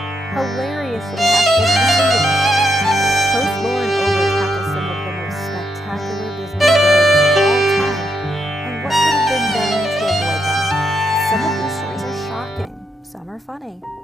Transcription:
0.00 1.56 G2 medium
0.00 2.18 D3 medium
0.00 0.32 G3 medium
0.32 0.94 G3 medium
0.94 2.81 G3 medium
1.18 1.48 F5 medium
1.46 1.62 E5 medium
1.57 4.05 G2 medium
1.63 1.78 F5 medium
1.76 1.90 G5 medium
1.88 2.00 F5 medium
1.98 2.12 E5 medium
2.10 2.25 F5 medium
2.19 4.66 D3 medium
2.24 2.84 G5 medium
2.81 3.43 G3 medium
2.85 2.93 A5 medium
2.92 3.48 G5 medium
3.43 5.28 G3 medium
3.43 5.02 G4 medium
4.06 6.52 G2 medium
4.66 7.13 D3 medium
5.28 5.92 G3 medium
5.92 7.76 G3 medium
6.52 10.09 G2 medium
6.61 6.69 D5 loud
6.68 6.77 E5 medium
6.76 7.38 D5 loud
7.14 8.23 D3 medium
7.37 8.10 G4 medium
7.76 8.85 G3 medium
8.23 10.71 D3 medium
8.85 9.47 G3 medium
8.91 9.13 A#5 medium
9.12 9.29 A5 medium
9.27 9.57 G5 medium
9.47 11.32 G3 medium
9.55 9.73 F5 medium
9.71 9.86 E5 medium
9.85 9.98 D5 medium
9.96 10.10 E5 medium
10.08 12.56 G2 medium
10.08 10.23 F5 medium
10.22 10.41 G5 medium
10.43 10.72 G5 medium
10.71 12.65 D3 medium
10.71 11.85 A5 medium
11.33 11.96 G3 medium
11.96 12.65 G3 medium
12.57 12.65 G2 medium

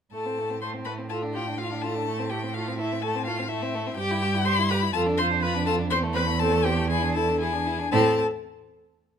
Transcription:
0.13 3.94 A2 soft
0.13 0.27 A3 soft
0.13 0.59 A4 soft
0.13 0.58 A5 medium
0.26 0.40 C4 soft
0.39 0.51 A3 soft
0.50 0.61 C4 soft
0.62 0.75 A3 soft
0.62 0.70 C5 soft
0.62 0.70 C6 medium
0.74 0.88 C4 soft
0.85 1.00 A3 soft
0.85 0.93 B4 medium
0.85 0.93 B5 medium
0.98 1.10 C4 soft
1.09 1.24 F4 soft
1.09 1.33 A4 soft
1.09 1.17 A5 medium
1.23 1.37 D4 soft
1.34 1.49 F4 soft
1.34 1.42 G4 medium
1.34 1.60 G5 medium
1.47 1.59 D4 soft
1.58 1.66 F4 soft
1.58 1.73 F4 soft
1.58 1.83 F5 medium
1.72 1.85 D4 soft
1.82 1.97 F4 soft
1.82 2.30 A4 medium
1.82 2.31 A5 medium
1.95 2.07 D4 soft
2.07 2.21 A3 soft
2.19 2.33 C4 soft
2.29 2.45 A3 soft
2.29 2.38 G4 medium
2.29 2.56 G5 medium
2.43 2.55 C4 soft
2.54 2.69 A3 soft
2.54 2.78 F4 medium
2.54 2.77 F5 medium
2.68 2.81 C4 soft
2.78 2.94 A3 soft
2.78 3.02 E4 medium
2.78 3.03 E5 medium
2.92 3.03 C4 soft
3.02 3.17 A3 medium
3.02 3.11 A4 medium
3.02 3.25 A5 medium
3.16 3.29 C4 soft
3.26 3.41 A3 medium
3.26 3.50 F4 medium
3.26 3.50 F5 medium
3.39 3.50 C4 soft
3.48 3.64 A3 medium
3.48 3.97 E4 medium
3.48 3.96 E5 medium
3.62 3.76 C4 medium
3.75 3.88 A3 medium
3.87 3.98 C4 medium
3.96 4.92 G2 medium
3.96 4.45 G4 medium
3.96 4.13 G4 medium
3.96 4.46 G5 medium
4.11 4.24 E4 medium
4.23 4.37 G4 medium
4.35 4.47 E4 medium
4.45 4.60 G4 medium
4.45 4.54 C5 medium
4.45 4.70 C6 loud
4.59 4.72 E4 medium
4.69 4.84 G4 medium
4.69 4.78 B4 medium
4.69 4.92 B5 medium
4.83 4.94 E4 medium
4.93 5.92 F2 medium
4.93 5.08 F4 medium
4.93 5.20 A4 medium
4.93 5.01 A5 loud
5.06 5.21 D4 medium
5.17 5.32 F4 medium
5.17 5.44 C5 medium
5.17 5.25 C6 loud
5.31 5.42 D4 medium
5.42 5.56 F4 medium
5.42 5.66 B4 medium
5.42 5.66 B5 medium
5.55 5.69 D4 medium
5.66 5.80 F4 medium
5.66 5.75 A4 medium
5.66 5.74 A5 loud
5.79 5.91 D4 medium
5.90 7.72 E2 medium
5.90 6.05 C4 medium
5.90 5.99 C5 medium
5.90 5.98 C6 loud
6.03 6.16 A3 medium
6.14 6.28 C4 medium
6.14 6.23 B4 medium
6.14 6.41 B5 medium
6.27 6.39 A3 medium
6.39 6.54 C4 medium
6.39 6.66 A4 medium
6.39 6.66 A5 medium
6.53 6.65 A3 medium
6.64 6.79 C4 medium
6.64 6.89 G4 medium
6.64 6.89 G5 medium
6.77 6.90 A3 medium
6.89 7.04 E4 medium
6.89 7.17 G#4 medium
6.89 7.14 G#5 medium
7.03 7.17 D4 medium
7.14 7.30 E4 medium
7.14 7.43 A4 medium
7.14 7.40 A5 medium
7.29 7.40 D4 medium
7.40 7.55 E4 medium
7.40 7.92 G#4 medium
7.40 7.91 G#5 medium
7.53 7.67 D4 soft
7.66 7.80 E4 medium
7.79 7.91 D4 soft
7.91 8.21 A2 medium
7.91 8.20 C4 medium
7.91 8.21 A4 medium
7.91 8.20 A5 medium

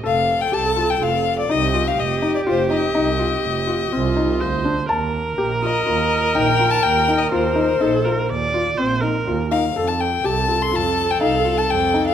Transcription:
0.04 0.41 F1 medium
0.04 0.29 A4 medium
0.04 1.51 A4 medium
0.04 0.43 F5 medium
0.41 0.55 G5 medium
0.52 0.89 C2 medium
0.52 0.65 G4 medium
0.52 0.91 A5 medium
0.77 0.89 F4 medium
0.90 1.04 G5 medium
1.01 1.38 F1 medium
1.01 1.26 F4 medium
1.01 1.39 F5 medium
1.39 1.52 D5 medium
1.49 1.87 C2 loud
1.49 1.62 D#4 medium
1.49 3.94 G4 medium
1.49 1.89 D#5 medium
1.74 1.99 F4 medium
1.88 2.01 F5 medium
1.99 2.35 F1 medium
1.99 2.35 D#5 medium
2.22 2.35 D#4 medium
2.35 2.41 D5 medium
2.47 2.84 F1 medium
2.47 2.59 F4 medium
2.47 2.70 C5 medium
2.70 2.83 D#4 medium
2.70 4.62 D#5 medium
2.95 3.32 C2 medium
2.95 3.08 D#4 medium
3.19 3.44 F4 medium
3.44 3.81 F1 medium
3.67 3.80 F4 medium
3.92 4.29 C2 loud
3.92 4.05 C4 medium
3.92 4.42 F4 medium
4.16 4.29 D#4 medium
4.40 4.78 D2 medium
4.40 4.53 F4 medium
4.40 4.89 C5 medium
4.65 4.78 D4 medium
4.89 5.26 D#2 medium
4.89 7.83 A#4 loud
4.89 5.14 A5 medium
5.38 5.75 A#1 medium
5.38 5.51 G4 medium
5.62 5.75 F4 medium
5.62 6.36 D#5 medium
5.86 6.23 D#2 medium
5.86 6.11 F4 medium
6.35 6.72 A#1 loud
6.35 6.48 D#4 medium
6.35 6.72 G5 medium
6.59 6.84 F4 medium
6.70 6.84 A5 loud
6.82 7.21 D#2 medium
6.82 7.20 G5 medium
7.08 7.21 D#4 medium
7.18 7.31 D#5 medium
7.31 7.69 D#2 medium
7.31 7.45 F4 medium
7.31 8.25 C5 medium
7.56 7.68 D#4 medium
7.80 8.18 A#1 medium
7.80 7.93 D#4 medium
7.80 8.07 A4 medium
8.05 8.30 F4 medium
8.05 8.31 A#4 medium
8.29 8.67 D#2 medium
8.29 8.79 D5 loud
8.54 8.67 F4 medium
8.78 9.15 A#1 loud
8.78 8.91 C4 medium
8.78 9.03 C5 medium
9.02 9.15 D#4 medium
9.02 9.51 A#4 medium
9.27 9.64 D#2 medium
9.27 9.40 F4 medium
9.51 9.64 D#4 medium
9.51 9.89 F5 medium
9.74 10.12 F2 medium
9.74 12.13 A4 medium
9.74 10.01 A4 medium
9.87 10.02 A5 medium
10.00 10.27 G5 medium
10.24 10.61 C2 medium
10.24 10.37 G4 medium
10.24 10.64 A5 medium
10.49 10.61 F4 medium
10.62 10.76 C6 medium
10.72 11.10 F2 medium
10.72 10.97 F4 medium
10.72 11.12 A5 medium
11.11 11.21 G5 medium
11.21 11.59 C2 medium
11.21 11.33 D#4 medium
11.21 11.59 F5 medium
11.45 11.70 F4 medium
11.58 11.72 A5 medium
11.70 12.07 F2 medium
11.70 12.06 G5 medium
11.94 12.07 D#4 medium
12.07 12.13 F5 medium

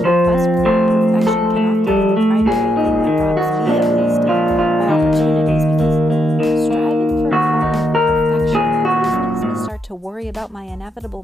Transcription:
0.04 2.42 F3 medium
0.04 0.65 C5 medium
0.34 1.26 C4 soft
0.65 1.55 A3 medium
0.65 1.87 C5 medium
1.27 1.86 A4 medium
1.56 1.86 A3 medium
1.87 2.16 G3 soft
1.87 2.47 A4 medium
2.17 2.47 A3 medium
2.46 3.07 A#2 medium
2.46 3.37 G#4 medium
2.77 3.64 D#4 soft
3.07 3.67 D#3 medium
3.37 3.67 F#4 medium
3.67 4.88 A#2 medium
3.67 4.26 F3 soft
3.67 3.97 G#3 soft
3.67 4.88 D4 medium
3.98 4.88 G#3 soft
4.27 4.84 F3 soft
4.27 4.57 F4 medium
4.59 4.88 F4 medium
4.88 7.30 D#2 medium
4.88 5.47 D#3 soft
4.88 5.18 A#3 soft
4.88 7.32 D#4 medium
5.19 5.79 A#3 soft
5.48 6.39 D#3 medium
5.80 6.09 A#3 soft
6.10 6.69 A#3 soft
6.40 9.68 D#3 soft
6.71 7.28 A#3 soft
7.32 9.12 D#2 medium
7.32 7.93 F#4 medium
7.62 9.68 D#4 soft
7.95 8.54 A#4 medium
8.53 9.68 A#2 medium
8.53 8.84 G#4 loud
8.85 9.68 F#4 medium
9.13 9.42 F#2 medium
9.43 9.68 G#2 medium

